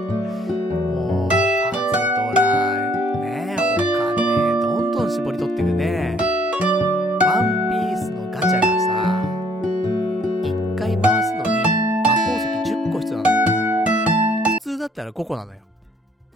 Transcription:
Already playing: steel-string acoustic guitar F#3 F#4, mandolin D5
0.08 steel-string acoustic guitar A2 A3
0.49 steel-string acoustic guitar F#4
0.70 steel-string acoustic guitar E2
1.09 steel-string acoustic guitar F#2
1.30 steel-string acoustic guitar G2 G4, mandolin E5
1.72 steel-string acoustic guitar B3, mandolin D5
1.92 steel-string acoustic guitar D3, mandolin F#5
2.33 steel-string acoustic guitar G4, mandolin F#5
2.53 steel-string acoustic guitar D3 D4
2.94 steel-string acoustic guitar G4
3.14 steel-string acoustic guitar D3
3.56 steel-string acoustic guitar B3, mandolin E5
3.76 steel-string acoustic guitar G2 F4, mandolin D5
4.16 steel-string acoustic guitar A#3, mandolin D5
4.36 steel-string acoustic guitar D3
4.79 steel-string acoustic guitar F4
4.98 steel-string acoustic guitar D3 D4
5.38 steel-string acoustic guitar F4
5.59 steel-string acoustic guitar F2
5.99 steel-string acoustic guitar E2
6.19 steel-string acoustic guitar D2 F#4, mandolin E5
6.53 mandolin C#5
6.59 steel-string acoustic guitar F#3, mandolin D5
6.81 steel-string acoustic guitar D3
7.20 steel-string acoustic guitar F#4, mandolin F#5
7.40 steel-string acoustic guitar A2 A3
7.82 steel-string acoustic guitar F#4
8.01 steel-string acoustic guitar D3
8.42 steel-string acoustic guitar F#3, mandolin F#5
8.61 steel-string acoustic guitar D2 F#4, mandolin A5
9.04 steel-string acoustic guitar F#3
9.23 steel-string acoustic guitar D3
9.64 steel-string acoustic guitar F#4
9.83 steel-string acoustic guitar A2 A3
10.24 steel-string acoustic guitar F#4
10.43 steel-string acoustic guitar F#2
10.84 steel-string acoustic guitar G2
11.03 steel-string acoustic guitar A2 E4, mandolin F#5
11.45 steel-string acoustic guitar A3, mandolin E5
11.64 steel-string acoustic guitar E3, mandolin A5
12.05 steel-string acoustic guitar D4, mandolin A5
12.16 steel-string acoustic guitar E4
12.25 steel-string acoustic guitar E2 C#4
12.65 steel-string acoustic guitar E4
12.85 steel-string acoustic guitar E3
13.25 steel-string acoustic guitar A3, mandolin F#5
13.46 steel-string acoustic guitar A2 E4, mandolin F#5
13.86 steel-string acoustic guitar A3, mandolin E5
14.06 steel-string acoustic guitar E3, mandolin A5
14.45 steel-string acoustic guitar E4, mandolin A5

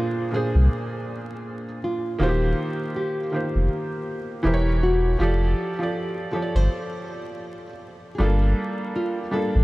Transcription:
Already playing: felt piano A#2 A#3 D4 G#4 C5, nylon-string guitar F4
0.31 felt piano A#2 A#3 D4 G#4, nylon-string guitar G#4
0.36 felt piano C5
0.55 sub bass C2
1.84 nylon-string guitar F4
2.19 sub bass D#1, felt piano D#3 A#3 F4 F#4, nylon-string guitar G4
2.23 felt piano C5
2.29 felt piano G4
2.96 nylon-string guitar G4
3.31 felt piano D#3 A#3 F4 G4
3.36 felt piano C5
3.55 sub bass F1
4.43 sub bass E1, felt piano E3 E4 G4 A#4
4.47 felt piano C5
4.54 felt piano C#5
4.83 nylon-string guitar F#4
5.19 sub bass F1, felt piano F3 F4 G4 A4, nylon-string guitar G4
5.23 felt piano D5
5.79 felt piano F3 F4 G4 A4
5.83 felt piano D5
6.31 felt piano F3 F4 G4 A4, nylon-string guitar A4
6.36 felt piano C#5
6.42 felt piano D5
6.55 sub bass G1, nylon-string guitar C5
8.15 felt piano G3, nylon-string guitar G#4
8.20 sub bass G1, felt piano A#3 D4 F4 A4, nylon-string guitar A4
8.96 nylon-string guitar F4
9.31 felt piano G3 D4 F4 A4, nylon-string guitar A4
9.36 felt piano A#3
9.55 sub bass A1

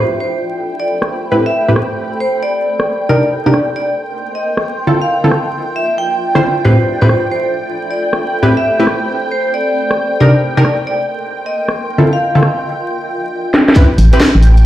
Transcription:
Already playing: ambient pad A4 C5 D5 E5 G5 B5, string machine G5
0.20 vibraphone C5
0.80 vibraphone D5
1.02 cross-stick
1.32 synth stab A2 C4 E4 G4 B4
1.46 vibraphone E5
1.68 synth stab A2 C4 E4 G4 B4
1.76 cross-stick
2.20 vibraphone C5
2.43 vibraphone D5
2.80 cross-stick
3.09 synth stab C3 D4 D#4 G4 A#4, ambient pad A#4, vibraphone D5
3.28 ambient pad C6
3.32 ambient pad D#5
3.46 synth stab C3 D4 D#4 G4 A#4, vibraphone D5
3.54 cross-stick
3.76 vibraphone D5
4.35 vibraphone D#5
4.57 cross-stick
4.87 synth stab D3 C4 E4 F4 A4, ambient pad F4
5.02 vibraphone F5
5.23 synth stab D3 C4 E4 F4 A4, ambient pad E5
5.28 ambient pad D5, cross-stick
5.76 vibraphone E5
5.98 vibraphone G5
6.35 synth stab D3 C4 E4 F4 C5, cross-stick
6.65 synth stab A2 C4 E4 G4 B4, ambient pad A4, vibraphone C5
6.84 ambient pad B5
7.02 synth stab A2 C4 E4 G4 B4, vibraphone C5, ambient pad C5
7.08 ambient pad G5, cross-stick
7.31 vibraphone C5
7.91 vibraphone D5
8.13 cross-stick
8.43 synth stab A2 C4 E4 G4 B4
8.57 vibraphone E5
8.79 synth stab A2 C4 E4 G4 B4
8.87 cross-stick
9.32 vibraphone C5
9.54 vibraphone D5
9.91 cross-stick
10.20 synth stab C3 D4 D#4 G4 A#4, ambient pad A#4, vibraphone D5
10.41 ambient pad D#5 C6
10.57 synth stab C3 D4 D#4 G4 A#4, vibraphone D5
10.65 cross-stick
10.87 vibraphone D5
11.46 vibraphone D#5
11.68 cross-stick
11.98 synth stab D3 C4 E4 F4 A4
12.13 vibraphone F5
12.35 synth stab D3 C4 E4 F4 A4
12.43 cross-stick
13.54 snare
13.68 snare
13.76 synth stab C4 E4 G4 B4, string machine G5, kick, closed hi-hat
13.98 fm bass A1, open hi-hat
14.13 synth stab C4 E4 G4 B4, closed hi-hat
14.20 cross-stick, snare
14.35 fm bass A1
14.43 open hi-hat
14.57 closed hi-hat

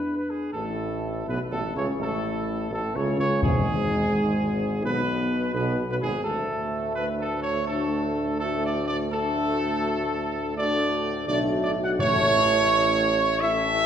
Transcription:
Already playing: tuba E2, trombone section E3 G#3, french horn section D4, trumpet section B4
0.16 trumpet section B4
0.29 trumpet section G#4
0.53 tuba A1, trombone section A2, french horn section A3, trumpet section A4
1.27 tuba B1, trombone section B2, french horn section B3, trumpet section B4
1.51 tuba A1, trombone section A2, french horn section A3, trumpet section A4
1.74 tuba C#2, trombone section C#3, french horn section C#4, trumpet section C#5
1.98 tuba A1, trombone section A2, french horn section A3, trumpet section A4
2.70 tuba A1, trombone section A2, french horn section A3, trumpet section A4
2.94 tuba C#2, trombone section C#3, french horn section C#4, trumpet section C#5
3.18 tuba C#2, trombone section C#3, french horn section C#4, trumpet section C#5
3.42 tuba G#1, timpani E2, trombone section G#2, french horn section G#3, trumpet section G#4
4.83 tuba B1, trombone section B2, french horn section B3, trumpet section B4
5.54 tuba B1, trombone section B2, french horn section B3, trumpet section B4
5.89 tuba B1, trombone section B2, french horn section B3, trumpet section B4
6.00 tuba G#1, trombone section G#2, french horn section G#3, trumpet section G#4
6.23 tuba D2, trombone section A2 A3, french horn section D4 F#4, trumpet section A4
6.95 trumpet section B4
7.20 trumpet section A4
7.42 trumpet section C#5
7.66 trombone section A2 A3, french horn section D4 F#4, trumpet section A4
8.38 trombone section A2 A3, french horn section D4 F#4, trumpet section A4
8.63 trumpet section D5
8.86 trumpet section D5
9.10 trombone section A2 A3, french horn section D4 F#4, trumpet section A4
10.56 trombone section A2 A3, french horn section D4 F#4, trumpet section D5
11.28 tuba B1, trombone section A2 A3, french horn section D4 F#4, trumpet section D5
11.62 trumpet section D5
11.83 trumpet section F#5
11.98 tuba A1, timpani A2, trombone section A2 A3, french horn section C#4 E4, trumpet section C#5
13.40 trombone section A2 A3, french horn section C#4 E4, trumpet section E5

